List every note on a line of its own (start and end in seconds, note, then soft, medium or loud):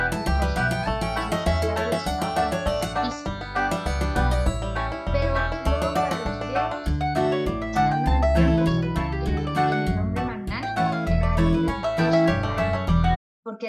0.00 0.39 E3 medium
0.00 0.24 B3 medium
0.00 0.12 E4 medium
0.12 0.54 E4 medium
0.12 0.26 A5 loud
0.26 0.52 C#2 medium
0.26 0.56 G4 medium
0.26 0.41 G5 loud
0.42 0.84 G3 medium
0.42 0.56 B4 medium
0.56 0.82 B1 medium
0.56 0.66 B3 medium
0.56 0.66 E4 medium
0.56 0.87 G4 medium
0.56 0.66 B4 loud
0.56 0.71 E5 medium
0.56 0.66 G5 loud
0.71 0.87 B3 medium
0.71 0.85 G5 loud
0.85 1.29 A1 medium
0.85 1.29 A3 medium
0.85 1.01 A5 loud
1.01 1.44 C#4 medium
1.01 1.16 G5 loud
1.16 1.25 A3 medium
1.16 1.26 E4 medium
1.16 1.59 E4 medium
1.16 1.26 C#5 medium
1.16 1.31 F#5 medium
1.16 1.26 A5 loud
1.32 1.74 A3 medium
1.32 1.46 D#5 loud
1.46 1.89 E2 medium
1.46 1.89 C#4 medium
1.46 1.61 E5 medium
1.62 2.04 E4 medium
1.62 1.76 A4 medium
1.76 1.85 A3 loud
1.76 2.06 A3 medium
1.76 1.86 E4 medium
1.76 1.86 C#5 medium
1.76 1.92 C#5 medium
1.76 1.86 A5 loud
1.92 2.06 C#4 medium
1.92 2.06 E5 loud
2.06 2.49 D2 medium
2.06 2.35 D4 medium
2.06 2.21 F#5 medium
2.21 2.63 A3 medium
2.21 2.36 G5 loud
2.36 2.45 A3 medium
2.36 2.50 D4 medium
2.36 2.46 F#4 loud
2.36 2.46 D5 loud
2.36 2.51 E5 medium
2.36 2.46 A5 medium
2.51 2.80 D4 medium
2.51 2.67 C#5 loud
2.66 3.09 A1 medium
2.66 3.08 A3 medium
2.66 2.81 D5 medium
2.81 2.94 D4 medium
2.81 2.91 F#5 loud
2.95 3.05 A3 medium
2.95 3.10 D4 medium
2.95 3.05 F#4 medium
2.95 3.05 D5 medium
2.95 3.06 A5 loud
3.11 3.26 D4 medium
3.26 3.69 G1 medium
3.26 3.68 G3 medium
3.41 3.83 B3 medium
3.55 3.65 B3 loud
3.55 3.98 D4 medium
3.55 3.65 G4 medium
3.55 3.65 D5 medium
3.55 3.65 G5 loud
3.71 4.13 G3 medium
3.71 3.86 E5 loud
3.86 4.11 C#2 medium
3.86 4.28 B3 medium
3.86 4.01 D5 medium
4.01 4.43 D4 medium
4.01 4.15 G4 medium
4.15 4.41 B1 medium
4.15 4.46 G3 medium
4.15 4.25 B3 medium
4.15 4.25 G4 medium
4.15 4.31 B4 medium
4.15 4.25 D5 medium
4.15 4.26 G5 loud
4.31 4.46 B3 medium
4.31 4.46 D5 loud
4.46 4.89 A1 loud
4.46 4.88 E4 medium
4.46 5.36 C#5 medium
4.62 5.03 G3 medium
4.75 4.85 A3 loud
4.75 5.18 C#4 medium
4.75 4.85 E4 medium
4.75 4.85 C#5 medium
4.75 4.86 G5 loud
4.92 5.21 E4 medium
5.07 5.49 E1 medium
5.07 5.49 G3 medium
5.22 5.51 E4 medium
5.35 5.45 A3 loud
5.35 5.66 C#4 medium
5.35 5.45 E4 loud
5.35 5.45 C#5 loud
5.35 5.45 G5 loud
5.52 5.66 E4 medium
5.65 6.09 D2 medium
5.65 6.08 A3 medium
5.65 5.81 D5 medium
5.82 5.95 D4 medium
5.82 5.95 C#5 medium
5.95 6.05 A3 medium
5.95 6.25 D4 medium
5.95 6.05 F#4 medium
5.95 6.11 D5 medium
5.95 6.05 D5 medium
5.95 6.05 A5 loud
6.11 6.53 A3 medium
6.11 6.74 F#5 loud
6.25 6.68 A1 medium
6.25 6.40 D4 medium
6.41 6.70 D4 medium
6.55 6.65 A3 medium
6.55 6.86 A3 medium
6.55 6.65 F#4 medium
6.55 6.65 D5 loud
6.55 6.65 A5 loud
6.71 6.86 D4 medium
6.86 7.29 D2 medium
6.86 7.14 D3 medium
7.01 7.15 F#5 medium
7.15 7.44 D3 medium
7.15 7.25 A3 medium
7.15 7.45 A3 medium
7.15 7.45 D4 loud
7.15 7.25 F#4 medium
7.15 7.45 F#4 medium
7.15 7.25 D5 medium
7.15 7.31 E5 medium
7.15 7.26 A5 medium
7.32 7.46 C#5 medium
7.46 7.89 A1 medium
7.46 7.75 A2 medium
7.46 7.61 D5 medium
7.62 7.76 E5 medium
7.75 8.05 D3 medium
7.75 7.85 A3 medium
7.75 7.85 F#4 medium
7.75 7.85 D5 loud
7.75 7.91 F#5 medium
7.75 7.85 A5 loud
7.91 8.06 G5 medium
8.06 8.49 C#2 medium
8.06 8.63 C#3 medium
8.06 8.22 A5 loud
8.23 8.36 E5 loud
8.35 8.64 E3 medium
8.35 8.45 A3 medium
8.35 8.65 A3 medium
8.35 8.65 C#4 medium
8.35 8.45 E4 loud
8.35 8.65 E4 medium
8.35 8.45 C#5 medium
8.35 8.47 C#5 medium
8.35 8.46 A5 medium
8.48 8.57 A4 medium
8.57 8.67 B4 medium
8.66 8.92 B1 medium
8.66 8.95 B2 medium
8.66 8.82 C#5 medium
8.82 8.96 B4 medium
8.95 9.22 C#2 medium
8.95 9.25 C#3 medium
8.95 9.05 A3 medium
8.95 9.05 E4 medium
8.95 9.12 A4 medium
8.95 9.06 C#5 loud
8.95 9.06 A5 loud
9.12 9.26 G4 medium
9.26 9.70 D2 medium
9.26 9.53 D3 medium
9.26 9.37 F#4 medium
9.37 9.46 A4 medium
9.47 9.57 D5 medium
9.55 9.84 D3 medium
9.55 9.85 A3 medium
9.55 9.66 A3 medium
9.55 9.85 D4 medium
9.55 9.66 F#4 medium
9.55 9.85 F#4 loud
9.55 9.66 D5 loud
9.55 9.71 F#5 medium
9.55 9.66 A5 loud
9.72 10.00 F#5 medium
9.87 10.30 A1 medium
9.87 10.15 F#2 medium
10.16 10.45 B2 medium
10.16 10.26 A3 medium
10.16 10.26 F#4 medium
10.16 10.26 D5 medium
10.16 10.26 A5 loud
10.47 10.90 A1 medium
10.47 11.05 A2 medium
10.63 10.76 G5 medium
10.76 11.05 E3 medium
10.76 10.86 A3 medium
10.76 11.06 A3 medium
10.76 11.06 C#4 medium
10.76 10.86 E4 medium
10.76 11.06 E4 medium
10.76 10.86 C#5 medium
10.76 10.92 F#5 medium
10.76 10.87 A5 loud
10.92 11.06 F5 medium
11.07 11.50 E1 medium
11.07 11.65 E2 medium
11.07 11.22 E5 medium
11.23 11.37 D5 medium
11.37 11.52 E3 medium
11.37 11.47 A3 medium
11.37 11.52 A3 medium
11.37 11.53 C#4 medium
11.37 11.47 E4 medium
11.37 11.51 E4 medium
11.37 11.47 C#5 loud
11.37 11.53 C#5 medium
11.37 11.47 A5 medium
11.52 11.68 C#4 medium
11.52 11.67 E4 medium
11.52 11.68 B4 medium
11.68 12.11 A1 medium
11.68 12.25 A2 medium
11.68 12.10 C#4 medium
11.68 11.83 C#5 medium
11.83 12.25 A3 medium
11.83 11.98 E5 loud
11.97 12.26 E3 medium
11.97 12.07 A3 medium
11.97 12.26 A3 medium
11.97 12.27 C#4 medium
11.97 12.07 E4 medium
11.97 13.16 E4 medium
11.97 12.27 E4 medium
11.97 12.07 C#5 medium
11.97 12.13 G5 loud
11.97 12.07 A5 medium
12.13 12.55 C#4 medium
12.13 12.27 E5 medium
12.27 12.71 E1 medium
12.27 12.56 G2 medium
12.27 12.70 G4 medium
12.27 12.43 C#5 medium
12.43 12.72 A3 medium
12.43 12.58 D5 medium
12.57 12.87 F#2 medium
12.57 12.67 A3 medium
12.57 12.89 C#4 medium
12.57 12.67 E4 medium
12.57 12.67 C#5 loud
12.57 12.73 E5 loud
12.57 12.67 A5 medium
12.73 12.88 A3 medium
12.73 12.88 C#5 medium
12.87 13.16 E1 medium
12.87 13.16 E2 medium
12.87 13.16 G3 medium
12.87 13.03 D5 medium
13.04 13.16 B3 medium
13.04 13.13 F#4 medium